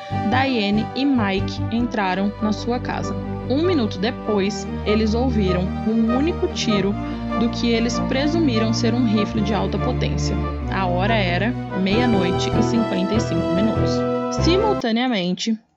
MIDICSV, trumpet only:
0, 0, Header, 1, 2, 480
1, 0, Start_track
1, 0, Tempo, 417246
1, 2301, Time_signature, 12, 3, 24, 8
1, 4201, Tempo, 407886
1, 10441, Tempo, 422535
1, 13801, Tempo, 412655
1, 17167, End_track
2, 0, Start_track
2, 0, Title_t, "Trumpet"
2, 0, Program_c, 0, 56
2, 2765, Note_on_c, 0, 74, 39
2, 2853, Note_off_c, 0, 74, 0
2, 3480, Note_on_c, 0, 74, 37
2, 3565, Note_off_c, 0, 74, 0
2, 4184, Note_on_c, 0, 74, 42
2, 4274, Note_off_c, 0, 74, 0
2, 4918, Note_on_c, 0, 74, 44
2, 5004, Note_off_c, 0, 74, 0
2, 5641, Note_on_c, 0, 75, 46
2, 5725, Note_off_c, 0, 75, 0
2, 6350, Note_on_c, 0, 75, 46
2, 6437, Note_off_c, 0, 75, 0
2, 7060, Note_on_c, 0, 75, 52
2, 7149, Note_off_c, 0, 75, 0
2, 7784, Note_on_c, 0, 75, 52
2, 7871, Note_off_c, 0, 75, 0
2, 8505, Note_on_c, 0, 74, 56
2, 8591, Note_off_c, 0, 74, 0
2, 9237, Note_on_c, 0, 74, 51
2, 9321, Note_off_c, 0, 74, 0
2, 9969, Note_on_c, 0, 74, 54
2, 10050, Note_off_c, 0, 74, 0
2, 10674, Note_on_c, 0, 74, 52
2, 10757, Note_off_c, 0, 74, 0
2, 11393, Note_on_c, 0, 74, 48
2, 11474, Note_off_c, 0, 74, 0
2, 12116, Note_on_c, 0, 74, 42
2, 12197, Note_off_c, 0, 74, 0
2, 12836, Note_on_c, 0, 71, 43
2, 12920, Note_off_c, 0, 71, 0
2, 13565, Note_on_c, 0, 71, 41
2, 13648, Note_off_c, 0, 71, 0
2, 13799, Note_on_c, 0, 76, 64
2, 17167, Note_off_c, 0, 76, 0
2, 17167, End_track
0, 0, End_of_file